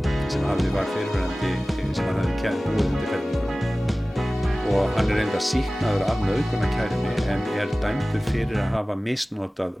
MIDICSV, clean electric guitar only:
0, 0, Header, 1, 3, 480
1, 0, Start_track
1, 0, Tempo, 548948
1, 35, Time_signature, 4, 2, 24, 8
1, 7664, End_track
2, 0, Start_track
2, 0, Title_t, "Clean electric guitar"
2, 0, Program_c, 0, 27
2, 34, Note_on_c, 0, 53, 78
2, 40, Note_on_c, 0, 59, 87
2, 44, Note_on_c, 0, 63, 89
2, 51, Note_on_c, 0, 68, 97
2, 256, Note_off_c, 0, 53, 0
2, 258, Note_off_c, 0, 59, 0
2, 260, Note_off_c, 0, 63, 0
2, 264, Note_off_c, 0, 68, 0
2, 397, Note_on_c, 0, 68, 63
2, 403, Note_on_c, 0, 63, 54
2, 409, Note_on_c, 0, 59, 45
2, 412, Note_on_c, 0, 53, 44
2, 497, Note_off_c, 0, 68, 0
2, 500, Note_off_c, 0, 63, 0
2, 503, Note_off_c, 0, 59, 0
2, 504, Note_off_c, 0, 53, 0
2, 637, Note_on_c, 0, 68, 66
2, 642, Note_on_c, 0, 63, 68
2, 647, Note_on_c, 0, 59, 64
2, 653, Note_on_c, 0, 53, 68
2, 746, Note_off_c, 0, 53, 0
2, 750, Note_off_c, 0, 59, 0
2, 755, Note_off_c, 0, 63, 0
2, 756, Note_on_c, 0, 53, 54
2, 761, Note_off_c, 0, 68, 0
2, 761, Note_on_c, 0, 59, 54
2, 765, Note_on_c, 0, 63, 64
2, 771, Note_on_c, 0, 68, 60
2, 857, Note_off_c, 0, 53, 0
2, 859, Note_off_c, 0, 59, 0
2, 861, Note_off_c, 0, 63, 0
2, 864, Note_off_c, 0, 68, 0
2, 1115, Note_on_c, 0, 68, 76
2, 1123, Note_on_c, 0, 63, 78
2, 1127, Note_on_c, 0, 59, 65
2, 1133, Note_on_c, 0, 53, 66
2, 1227, Note_off_c, 0, 53, 0
2, 1235, Note_off_c, 0, 59, 0
2, 1238, Note_on_c, 0, 53, 59
2, 1240, Note_off_c, 0, 63, 0
2, 1244, Note_off_c, 0, 68, 0
2, 1246, Note_on_c, 0, 59, 63
2, 1251, Note_on_c, 0, 63, 58
2, 1256, Note_on_c, 0, 68, 67
2, 1338, Note_off_c, 0, 53, 0
2, 1342, Note_off_c, 0, 59, 0
2, 1344, Note_off_c, 0, 63, 0
2, 1347, Note_off_c, 0, 68, 0
2, 1722, Note_on_c, 0, 56, 68
2, 1725, Note_on_c, 0, 61, 76
2, 1733, Note_on_c, 0, 65, 83
2, 1738, Note_on_c, 0, 68, 85
2, 1836, Note_off_c, 0, 68, 0
2, 1844, Note_off_c, 0, 65, 0
2, 1846, Note_off_c, 0, 61, 0
2, 1848, Note_off_c, 0, 56, 0
2, 1960, Note_on_c, 0, 56, 75
2, 1968, Note_on_c, 0, 61, 65
2, 1974, Note_on_c, 0, 65, 82
2, 1977, Note_on_c, 0, 68, 89
2, 2179, Note_off_c, 0, 56, 0
2, 2183, Note_off_c, 0, 61, 0
2, 2186, Note_off_c, 0, 65, 0
2, 2187, Note_off_c, 0, 68, 0
2, 2321, Note_on_c, 0, 68, 61
2, 2329, Note_on_c, 0, 65, 62
2, 2333, Note_on_c, 0, 61, 52
2, 2338, Note_on_c, 0, 56, 52
2, 2419, Note_off_c, 0, 68, 0
2, 2423, Note_off_c, 0, 65, 0
2, 2426, Note_off_c, 0, 61, 0
2, 2428, Note_off_c, 0, 56, 0
2, 2561, Note_on_c, 0, 68, 77
2, 2565, Note_on_c, 0, 65, 67
2, 2572, Note_on_c, 0, 61, 64
2, 2577, Note_on_c, 0, 56, 63
2, 2664, Note_off_c, 0, 56, 0
2, 2671, Note_off_c, 0, 61, 0
2, 2674, Note_on_c, 0, 56, 66
2, 2675, Note_off_c, 0, 65, 0
2, 2680, Note_off_c, 0, 68, 0
2, 2681, Note_on_c, 0, 61, 66
2, 2686, Note_on_c, 0, 65, 75
2, 2691, Note_on_c, 0, 68, 74
2, 2776, Note_off_c, 0, 56, 0
2, 2780, Note_off_c, 0, 61, 0
2, 2782, Note_off_c, 0, 65, 0
2, 2784, Note_off_c, 0, 68, 0
2, 3039, Note_on_c, 0, 68, 80
2, 3046, Note_on_c, 0, 65, 71
2, 3052, Note_on_c, 0, 61, 73
2, 3056, Note_on_c, 0, 56, 66
2, 3146, Note_off_c, 0, 56, 0
2, 3156, Note_off_c, 0, 61, 0
2, 3156, Note_on_c, 0, 56, 64
2, 3161, Note_off_c, 0, 65, 0
2, 3166, Note_on_c, 0, 61, 60
2, 3167, Note_off_c, 0, 68, 0
2, 3171, Note_on_c, 0, 65, 65
2, 3176, Note_on_c, 0, 68, 81
2, 3257, Note_off_c, 0, 56, 0
2, 3262, Note_off_c, 0, 61, 0
2, 3265, Note_off_c, 0, 65, 0
2, 3267, Note_off_c, 0, 68, 0
2, 3642, Note_on_c, 0, 54, 70
2, 3648, Note_on_c, 0, 59, 71
2, 3654, Note_on_c, 0, 63, 82
2, 3659, Note_on_c, 0, 68, 87
2, 3753, Note_off_c, 0, 68, 0
2, 3760, Note_off_c, 0, 63, 0
2, 3766, Note_off_c, 0, 59, 0
2, 3768, Note_off_c, 0, 54, 0
2, 3879, Note_on_c, 0, 53, 73
2, 3888, Note_on_c, 0, 59, 84
2, 3894, Note_on_c, 0, 63, 77
2, 3895, Note_on_c, 0, 68, 84
2, 3976, Note_off_c, 0, 53, 0
2, 3976, Note_on_c, 0, 54, 73
2, 4099, Note_off_c, 0, 54, 0
2, 4103, Note_off_c, 0, 59, 0
2, 4106, Note_off_c, 0, 63, 0
2, 4106, Note_off_c, 0, 68, 0
2, 4236, Note_on_c, 0, 68, 61
2, 4240, Note_on_c, 0, 63, 61
2, 4248, Note_on_c, 0, 59, 51
2, 4252, Note_on_c, 0, 54, 52
2, 4337, Note_off_c, 0, 68, 0
2, 4339, Note_off_c, 0, 63, 0
2, 4343, Note_off_c, 0, 59, 0
2, 4345, Note_off_c, 0, 54, 0
2, 4476, Note_on_c, 0, 68, 76
2, 4481, Note_on_c, 0, 63, 88
2, 4487, Note_on_c, 0, 59, 64
2, 4491, Note_on_c, 0, 54, 62
2, 4584, Note_off_c, 0, 54, 0
2, 4592, Note_off_c, 0, 59, 0
2, 4594, Note_on_c, 0, 54, 72
2, 4599, Note_off_c, 0, 63, 0
2, 4602, Note_off_c, 0, 68, 0
2, 4602, Note_on_c, 0, 59, 62
2, 4609, Note_on_c, 0, 63, 68
2, 4613, Note_on_c, 0, 68, 68
2, 4696, Note_off_c, 0, 54, 0
2, 4700, Note_off_c, 0, 59, 0
2, 4703, Note_off_c, 0, 63, 0
2, 4705, Note_off_c, 0, 68, 0
2, 4961, Note_on_c, 0, 68, 84
2, 4967, Note_on_c, 0, 63, 83
2, 4972, Note_on_c, 0, 59, 73
2, 4979, Note_on_c, 0, 54, 69
2, 5069, Note_off_c, 0, 54, 0
2, 5077, Note_off_c, 0, 59, 0
2, 5079, Note_on_c, 0, 54, 59
2, 5080, Note_off_c, 0, 63, 0
2, 5087, Note_off_c, 0, 68, 0
2, 5087, Note_on_c, 0, 59, 59
2, 5090, Note_on_c, 0, 63, 68
2, 5096, Note_on_c, 0, 68, 81
2, 5178, Note_off_c, 0, 54, 0
2, 5182, Note_off_c, 0, 59, 0
2, 5183, Note_off_c, 0, 63, 0
2, 5187, Note_off_c, 0, 68, 0
2, 5432, Note_on_c, 0, 68, 76
2, 5439, Note_on_c, 0, 63, 70
2, 5446, Note_on_c, 0, 59, 72
2, 5449, Note_on_c, 0, 54, 72
2, 5543, Note_off_c, 0, 54, 0
2, 5548, Note_off_c, 0, 59, 0
2, 5553, Note_off_c, 0, 63, 0
2, 5553, Note_on_c, 0, 54, 57
2, 5558, Note_off_c, 0, 68, 0
2, 5558, Note_on_c, 0, 59, 62
2, 5563, Note_on_c, 0, 63, 61
2, 5568, Note_on_c, 0, 68, 65
2, 5655, Note_off_c, 0, 54, 0
2, 5657, Note_off_c, 0, 59, 0
2, 5660, Note_off_c, 0, 63, 0
2, 5660, Note_off_c, 0, 68, 0
2, 5787, Note_on_c, 0, 54, 79
2, 5795, Note_on_c, 0, 59, 78
2, 5797, Note_on_c, 0, 63, 78
2, 5803, Note_on_c, 0, 68, 91
2, 6012, Note_off_c, 0, 54, 0
2, 6015, Note_off_c, 0, 59, 0
2, 6017, Note_off_c, 0, 63, 0
2, 6020, Note_off_c, 0, 68, 0
2, 6152, Note_on_c, 0, 68, 59
2, 6158, Note_on_c, 0, 63, 50
2, 6164, Note_on_c, 0, 59, 49
2, 6167, Note_on_c, 0, 54, 50
2, 6254, Note_off_c, 0, 68, 0
2, 6257, Note_off_c, 0, 63, 0
2, 6260, Note_off_c, 0, 59, 0
2, 6261, Note_off_c, 0, 54, 0
2, 6393, Note_on_c, 0, 68, 70
2, 6398, Note_on_c, 0, 63, 72
2, 6404, Note_on_c, 0, 59, 65
2, 6410, Note_on_c, 0, 54, 60
2, 6501, Note_off_c, 0, 54, 0
2, 6508, Note_off_c, 0, 59, 0
2, 6511, Note_off_c, 0, 63, 0
2, 6511, Note_on_c, 0, 54, 55
2, 6518, Note_off_c, 0, 68, 0
2, 6518, Note_on_c, 0, 59, 69
2, 6522, Note_on_c, 0, 63, 65
2, 6528, Note_on_c, 0, 68, 61
2, 6613, Note_off_c, 0, 54, 0
2, 6617, Note_off_c, 0, 59, 0
2, 6619, Note_off_c, 0, 63, 0
2, 6622, Note_off_c, 0, 68, 0
2, 6866, Note_on_c, 0, 68, 80
2, 6875, Note_on_c, 0, 63, 76
2, 6881, Note_on_c, 0, 59, 64
2, 6884, Note_on_c, 0, 54, 76
2, 6979, Note_off_c, 0, 54, 0
2, 6985, Note_off_c, 0, 59, 0
2, 6989, Note_on_c, 0, 54, 64
2, 6990, Note_off_c, 0, 63, 0
2, 6994, Note_off_c, 0, 68, 0
2, 6995, Note_on_c, 0, 59, 66
2, 7000, Note_on_c, 0, 63, 61
2, 7004, Note_on_c, 0, 68, 67
2, 7092, Note_off_c, 0, 54, 0
2, 7095, Note_off_c, 0, 59, 0
2, 7098, Note_off_c, 0, 63, 0
2, 7100, Note_off_c, 0, 68, 0
2, 7466, Note_on_c, 0, 54, 81
2, 7473, Note_on_c, 0, 59, 87
2, 7479, Note_on_c, 0, 63, 82
2, 7484, Note_on_c, 0, 68, 82
2, 7581, Note_off_c, 0, 68, 0
2, 7587, Note_off_c, 0, 63, 0
2, 7592, Note_off_c, 0, 59, 0
2, 7599, Note_off_c, 0, 54, 0
2, 7664, End_track
3, 0, Start_track
3, 0, Title_t, "Muted clean electric guitar strokes"
3, 277, Note_on_c, 9, 29, 38
3, 364, Note_off_c, 9, 29, 0
3, 530, Note_on_c, 9, 29, 34
3, 617, Note_off_c, 9, 29, 0
3, 999, Note_on_c, 9, 29, 40
3, 1087, Note_off_c, 9, 29, 0
3, 1359, Note_on_c, 9, 29, 36
3, 1447, Note_off_c, 9, 29, 0
3, 1600, Note_on_c, 9, 29, 46
3, 1687, Note_off_c, 9, 29, 0
3, 1846, Note_on_c, 9, 29, 43
3, 1934, Note_off_c, 9, 29, 0
3, 2200, Note_on_c, 9, 29, 40
3, 2288, Note_off_c, 9, 29, 0
3, 2443, Note_on_c, 9, 29, 38
3, 2530, Note_off_c, 9, 29, 0
3, 2801, Note_on_c, 9, 29, 38
3, 2889, Note_off_c, 9, 29, 0
3, 2918, Note_on_c, 9, 29, 35
3, 3005, Note_off_c, 9, 29, 0
3, 3285, Note_on_c, 9, 29, 44
3, 3372, Note_off_c, 9, 29, 0
3, 3520, Note_on_c, 9, 29, 47
3, 3607, Note_off_c, 9, 29, 0
3, 3763, Note_on_c, 9, 29, 55
3, 3851, Note_off_c, 9, 29, 0
3, 4357, Note_on_c, 9, 29, 35
3, 4445, Note_off_c, 9, 29, 0
3, 4721, Note_on_c, 9, 29, 51
3, 4809, Note_off_c, 9, 29, 0
3, 4844, Note_on_c, 9, 29, 36
3, 4931, Note_off_c, 9, 29, 0
3, 5201, Note_on_c, 9, 29, 39
3, 5289, Note_off_c, 9, 29, 0
3, 5323, Note_on_c, 9, 29, 38
3, 5410, Note_off_c, 9, 29, 0
3, 5671, Note_on_c, 9, 29, 45
3, 5758, Note_off_c, 9, 29, 0
3, 6033, Note_on_c, 9, 29, 43
3, 6121, Note_off_c, 9, 29, 0
3, 6273, Note_on_c, 9, 29, 39
3, 6361, Note_off_c, 9, 29, 0
3, 6644, Note_on_c, 9, 29, 33
3, 6732, Note_off_c, 9, 29, 0
3, 6755, Note_on_c, 9, 29, 36
3, 6843, Note_off_c, 9, 29, 0
3, 7347, Note_on_c, 9, 29, 47
3, 7434, Note_off_c, 9, 29, 0
3, 7591, Note_on_c, 9, 29, 48
3, 7664, Note_off_c, 9, 29, 0
3, 7664, End_track
0, 0, End_of_file